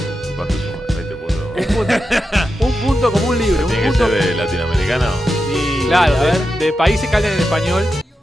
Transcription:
0.00 0.15 G#1 medium
0.00 0.50 G#4 medium
0.00 2.05 B4 medium
0.23 0.46 F#1 medium
0.23 closed hi-hat medium
0.50 0.68 G#1 loud
0.50 kick loud
0.50 snare loud
0.50 crash medium
0.89 1.08 G#1 medium
0.89 kick medium
0.89 snare medium
1.29 1.48 G#1 medium
1.29 kick loud
1.29 snare loud
1.69 1.88 G#1 loud
1.69 kick loud
1.69 snare loud
2.35 2.54 G#1 medium
2.35 kick loud
2.35 snare loud
2.35 crash medium
2.62 2.85 G#1 loud
2.62 2.88 G#4 medium
2.62 kick loud
2.62 crash loud
2.88 3.12 G#1 loud
2.88 3.15 A#4 medium
2.88 kick medium
2.88 hi-hat pedal medium
2.88 open hi-hat medium
3.15 3.38 D#2 medium
3.15 3.66 G#4 loud
3.15 3.41 B4 medium
3.15 snare loud
3.15 hi-hat pedal medium
3.15 open hi-hat loud
3.42 3.64 B1 medium
3.42 3.68 G#4 medium
3.42 hi-hat pedal medium
3.42 open hi-hat medium
3.68 3.91 A#1 loud
3.68 3.94 A#4 medium
3.68 4.76 B4 loud
3.68 hi-hat pedal medium
3.68 open hi-hat loud
3.95 4.40 G#1 medium
3.95 4.21 A#4 medium
3.95 kick loud
3.95 hi-hat pedal medium
3.95 open hi-hat medium
4.20 4.71 G#4 medium
4.20 snare loud
4.20 hi-hat pedal medium
4.20 open hi-hat medium
4.48 4.71 E1 loud
4.48 hi-hat pedal medium
4.48 open hi-hat medium
4.74 5.08 F#1 loud
4.74 5.01 F#4 loud
4.74 5.29 A#4 loud
4.74 kick loud
4.74 hi-hat pedal medium
4.74 open hi-hat medium
5.00 5.27 G#4 medium
5.00 kick medium
5.00 hi-hat pedal medium
5.00 open hi-hat medium
5.15 5.55 G#1 medium
5.27 5.55 G#4 medium
5.27 5.54 A#4 medium
5.27 snare loud
5.27 hi-hat pedal medium
5.27 open hi-hat loud
5.54 5.77 A#1 loud
5.54 5.80 F#4 medium
5.54 6.56 F#4 medium
5.54 hi-hat pedal medium
5.54 open hi-hat medium
5.80 6.03 F#1 medium
5.80 6.06 A#4 medium
5.80 hi-hat pedal medium
5.80 open hi-hat loud
6.07 6.52 A#1 medium
6.07 6.33 A#4 medium
6.07 kick loud
6.07 hi-hat pedal medium
6.07 open hi-hat medium
6.33 6.60 F#4 loud
6.33 snare loud
6.33 hi-hat pedal medium
6.33 open hi-hat medium
6.60 6.86 A#4 medium
6.60 hi-hat pedal medium
6.60 open hi-hat medium
6.86 7.09 D2 loud
6.86 7.13 A4 loud
6.86 7.23 D5 loud
6.86 kick loud
6.86 hi-hat pedal medium
6.86 open hi-hat medium
7.13 7.36 D2 loud
7.13 7.40 B4 medium
7.13 kick medium
7.13 hi-hat pedal medium
7.13 open hi-hat medium
7.25 7.88 B4 medium
7.39 7.62 A1 loud
7.39 7.66 C#5 loud
7.39 snare loud
7.39 hi-hat pedal medium
7.39 open hi-hat medium
7.66 7.89 E2 medium
7.66 7.93 G#4 medium
7.66 hi-hat pedal medium
7.66 open hi-hat medium
7.92 8.01 D2 loud
7.92 8.01 A4 loud
7.92 8.01 A4 medium
7.92 hi-hat pedal medium
7.92 open hi-hat loud

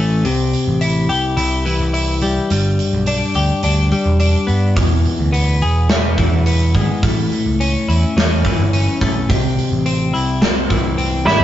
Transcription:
0.00 0.23 A1 medium
0.00 0.25 E3 medium
0.00 0.25 A3 medium
0.00 0.25 C#4 medium
0.00 0.25 A4 medium
0.25 0.52 C2 medium
0.25 1.66 C3 medium
0.25 open hi-hat medium
0.53 open hi-hat soft
0.67 1.07 A1 medium
0.81 1.36 E4 medium
0.81 open hi-hat medium
1.09 1.36 C2 medium
1.09 2.51 G4 medium
1.09 open hi-hat soft
1.37 1.78 C2 medium
1.37 1.92 E4 medium
1.37 open hi-hat medium
1.66 2.51 E3 medium
1.66 open hi-hat soft
1.80 2.20 C2 medium
1.94 2.51 E4 medium
1.94 open hi-hat medium
2.21 2.36 C2 medium
2.21 2.51 G3 medium
2.21 open hi-hat soft
2.50 2.78 G1 medium
2.50 3.92 G2 medium
2.50 open hi-hat medium
2.79 open hi-hat soft
2.93 3.20 B1 medium
3.06 3.63 D4 medium
3.06 open hi-hat medium
3.34 3.49 D2 medium
3.34 4.77 G4 medium
3.34 open hi-hat soft
3.63 3.90 D2 medium
3.63 4.19 D4 medium
3.63 open hi-hat medium
3.92 4.77 G3 medium
3.92 open hi-hat soft
4.06 4.33 E1 medium
4.20 4.77 D4 medium
4.20 open hi-hat medium
4.47 4.75 G2 medium
4.47 4.76 B3 medium
4.47 open hi-hat soft
4.76 5.03 E1 medium
4.76 6.18 E2 medium
4.76 kick loud
4.76 open hi-hat medium
5.05 open hi-hat soft
5.19 5.59 D2 medium
5.33 5.88 B3 medium
5.33 open hi-hat medium
5.61 5.89 E1 medium
5.61 7.03 G#4 medium
5.61 open hi-hat soft
5.89 6.31 E1 medium
5.89 6.45 B3 medium
5.89 snare loud
5.89 open hi-hat medium
6.18 8.45 E3 medium
6.18 kick medium
6.18 open hi-hat soft
6.33 6.73 E1 medium
6.46 7.03 B3 medium
6.46 open hi-hat medium
6.75 6.88 G#1 medium
6.75 7.03 G#3 medium
6.75 kick medium
6.75 open hi-hat soft
7.03 7.30 A1 medium
7.03 8.45 A2 medium
7.03 kick loud
7.03 open hi-hat medium
7.32 open hi-hat soft
7.46 7.73 C#2 medium
7.60 8.16 C#4 medium
7.60 open hi-hat medium
7.88 8.02 E2 medium
7.88 9.30 E4 medium
7.88 open hi-hat medium
8.16 8.43 E2 medium
8.16 8.72 C#4 medium
8.16 snare loud
8.16 open hi-hat medium
8.45 9.30 E3 medium
8.45 kick medium
8.45 open hi-hat soft
8.58 8.85 G1 medium
8.73 9.30 C#4 medium
8.73 open hi-hat medium
9.01 9.28 B1 medium
9.01 9.30 A3 medium
9.01 kick medium
9.01 open hi-hat soft
9.29 9.56 C2 medium
9.29 10.70 C3 medium
9.29 kick loud
9.29 open hi-hat medium
9.59 open hi-hat soft
9.72 10.12 A1 medium
9.86 10.40 C4 medium
9.86 open hi-hat medium
10.14 10.41 C2 medium
10.14 11.43 E4 medium
10.14 open hi-hat soft
10.42 10.82 C2 medium
10.42 10.97 C4 medium
10.42 snare loud
10.42 open hi-hat medium
10.70 11.43 E3 medium
10.70 kick medium
10.70 open hi-hat soft
10.85 11.25 C2 medium
10.98 11.43 C4 medium
10.98 open hi-hat medium
11.25 11.40 G#1 medium
11.25 11.43 G3 medium
11.25 11.43 E4 medium
11.25 11.43 E5 medium
11.25 snare soft
11.40 floor tom medium

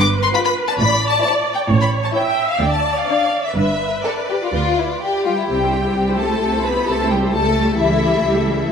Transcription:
0.00 0.25 G1 medium
0.00 0.25 G2 medium
0.00 0.78 B4 medium
0.00 0.08 D6 medium
0.23 0.28 C6 loud
0.34 0.68 F4 medium
0.34 0.68 B4 medium
0.34 0.39 B5 loud
0.45 0.53 B5 loud
0.68 0.73 A5 loud
0.79 1.15 A1 medium
0.79 1.16 A2 medium
0.79 1.70 D5 medium
0.79 1.09 B5 loud
1.09 1.23 A5 medium
1.24 1.58 E4 medium
1.24 1.59 C5 medium
1.24 1.32 A5 loud
1.54 1.61 G5 medium
1.70 2.06 A1 medium
1.70 2.07 A2 medium
1.70 2.16 C#5 medium
1.81 1.89 B5 medium
2.04 2.08 A5 medium
2.13 2.50 E4 medium
2.13 2.50 C#5 medium
2.13 2.61 E5 medium
2.13 2.23 G5 medium
2.25 2.48 G5 medium
2.48 2.61 F5 medium
2.59 2.99 D2 medium
2.59 3.56 D5 medium
2.59 2.72 G5 medium
2.71 2.95 A5 medium
2.95 3.05 F5 medium
3.06 3.44 D4 medium
3.06 3.44 D5 medium
3.06 3.42 F5 medium
3.43 3.54 E5 medium
3.56 3.95 G1 medium
3.56 3.95 G2 medium
3.56 5.22 B4 medium
3.56 4.04 E5 medium
4.04 4.13 A4 medium
4.04 5.25 D5 medium
4.30 4.35 G4 medium
4.43 4.53 F4 medium
4.53 4.91 D2 medium
4.53 4.92 D2 medium
4.53 4.77 F4 medium
4.78 4.90 E4 medium
4.90 5.02 F4 medium
5.03 5.24 G4 medium
5.24 5.48 G3 medium
5.24 5.30 F4 medium
5.24 5.48 G4 medium
5.24 5.47 G5 medium
5.37 5.49 E4 soft
5.49 5.90 C2 medium
5.49 6.18 G3 medium
5.49 5.60 C4 soft
5.49 5.60 G4 soft
5.49 6.17 G4 medium
5.49 6.18 G5 medium
5.61 5.73 E4 soft
5.61 5.73 C5 soft
5.73 5.85 C4 soft
5.73 5.85 G4 soft
5.85 5.96 E4 soft
5.85 5.96 C5 soft
5.95 6.36 C2 soft
5.95 6.07 C4 soft
5.95 6.07 G4 soft
6.08 6.19 E4 soft
6.08 6.19 C5 soft
6.18 6.65 A3 medium
6.18 6.31 C4 soft
6.18 6.31 G4 soft
6.18 6.65 A4 medium
6.18 6.64 A5 medium
6.31 6.42 E4 soft
6.31 6.42 C5 soft
6.41 6.83 C2 soft
6.41 6.53 C4 soft
6.41 6.53 G4 soft
6.54 6.66 E4 soft
6.54 6.66 C5 soft
6.64 6.88 B3 medium
6.64 6.77 C4 soft
6.64 6.77 G4 soft
6.64 6.88 B4 medium
6.64 6.88 B5 medium
6.76 6.88 E4 soft
6.76 6.88 C5 soft
6.87 7.29 C2 soft
6.87 7.12 A3 medium
6.87 6.99 C4 soft
6.87 6.99 G4 soft
6.87 7.11 A4 medium
6.87 7.11 A5 medium
6.99 7.11 E4 soft
6.99 7.11 C5 soft
7.09 7.35 G3 medium
7.09 7.23 C4 soft
7.09 7.23 G4 soft
7.09 7.34 G4 medium
7.09 7.17 G5 medium
7.23 7.34 E4 soft
7.23 7.35 C5 soft
7.33 7.74 C#2 medium
7.33 7.45 G3 soft
7.33 7.80 A3 medium
7.33 7.45 G4 soft
7.33 7.79 A4 medium
7.33 7.78 A5 medium
7.46 7.57 A3 soft
7.46 7.58 A4 soft
7.59 7.69 G3 soft
7.59 7.69 G4 soft
7.69 7.80 A3 soft
7.69 7.80 A4 soft
7.78 8.20 C#2 medium
7.78 8.69 E3 medium
7.78 7.91 G3 soft
7.78 8.68 E4 medium
7.78 7.91 G4 soft
7.78 8.68 E5 medium
7.92 8.03 A3 soft
7.92 8.03 A4 soft
8.03 8.14 G3 medium
8.03 8.14 G4 medium
8.15 8.26 A3 soft
8.15 8.26 A4 soft
8.25 8.65 C#2 medium
8.25 8.36 G3 medium
8.25 8.36 G4 medium
8.37 8.48 A3 soft
8.37 8.48 A4 medium
8.48 8.59 G3 medium
8.48 8.59 G4 medium
8.59 8.71 A3 medium
8.59 8.70 A4 medium

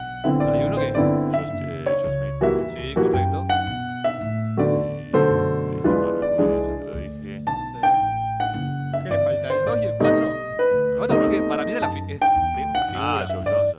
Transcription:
0.00 0.39 B1 medium
0.00 0.26 F#5 loud
0.24 0.92 D3 medium
0.24 0.92 B3 medium
0.24 0.92 C4 medium
0.24 0.92 E4 medium
0.24 0.41 E5 medium
0.40 0.94 A1 medium
0.40 0.75 D5 medium
0.77 0.82 C5 medium
0.95 1.48 G1 medium
0.95 1.30 D3 medium
0.95 1.30 B3 medium
0.95 1.30 C4 medium
0.95 1.30 E4 medium
0.95 1.03 D5 medium
1.34 1.89 E5 loud
1.50 2.03 F#1 medium
1.86 2.43 C#5 medium
2.04 2.57 C#2 medium
2.41 2.56 E3 medium
2.41 2.57 G3 medium
2.41 2.57 A#3 medium
2.41 2.57 F#4 medium
2.41 3.16 E5 loud
2.59 2.77 E2 medium
2.77 2.94 C#2 medium
2.95 3.11 A#1 medium
2.95 3.11 E3 medium
2.95 3.11 G3 medium
2.95 3.11 A#3 medium
2.95 3.11 F#4 medium
3.13 3.65 F#2 medium
3.13 3.52 G5 medium
3.49 4.06 F#5 loud
3.67 4.20 B2 medium
4.04 4.60 E5 loud
4.21 4.74 A2 medium
4.57 4.73 D3 medium
4.57 4.73 A3 medium
4.57 4.73 B3 medium
4.57 4.73 F#4 medium
4.57 5.15 D5 medium
4.75 5.28 E2 medium
5.13 5.81 B2 medium
5.13 5.81 D3 medium
5.13 5.81 A3 medium
5.13 5.81 A4 medium
5.13 5.87 C5 medium
5.29 5.82 F#2 medium
5.84 6.37 E2 medium
5.84 6.18 E3 medium
5.84 6.18 G#3 medium
5.84 6.18 D4 medium
5.84 6.18 F4 medium
5.84 6.20 B4 medium
6.22 7.26 D5 medium
6.38 6.73 C2 medium
6.38 6.72 E3 medium
6.38 6.72 G#3 medium
6.38 6.72 D4 medium
6.38 6.72 G#4 medium
6.76 muted upright bass stroke soft
6.92 7.45 D2 medium
7.47 7.99 B1 medium
7.47 7.85 A5 medium
7.83 8.39 G5 loud
8.00 8.53 A1 medium
8.40 8.90 F#5 medium
8.54 9.07 F#1 medium
8.93 9.09 E5 medium
9.09 9.61 G1 medium
9.09 9.48 D5 medium
9.50 9.64 C5 medium
9.63 10.16 A1 medium
9.63 10.00 D5 medium
10.00 10.16 C3 medium
10.00 10.16 A3 medium
10.00 10.16 B3 medium
10.00 10.16 D#4 medium
10.04 10.58 D#5 loud
10.17 10.52 B1 medium
10.55 muted upright bass stroke soft
10.59 11.07 B4 medium
10.71 11.24 D2 medium
11.09 11.77 C3 medium
11.09 11.77 A3 medium
11.09 11.77 B3 medium
11.09 11.77 D#4 medium
11.09 11.83 D#5 loud
11.25 11.60 D#2 medium
11.63 muted upright bass stroke soft
11.80 12.15 F#2 medium
11.80 11.90 A5 medium
12.19 12.75 G5 loud
12.19 muted upright bass stroke soft
12.35 12.54 E2 medium
12.54 12.70 D2 medium
12.71 12.87 B1 medium
12.71 13.29 F#5 loud
12.88 13.40 F#2 medium
13.29 13.35 E5 medium
13.42 13.74 G2 medium
13.46 13.74 D5 medium

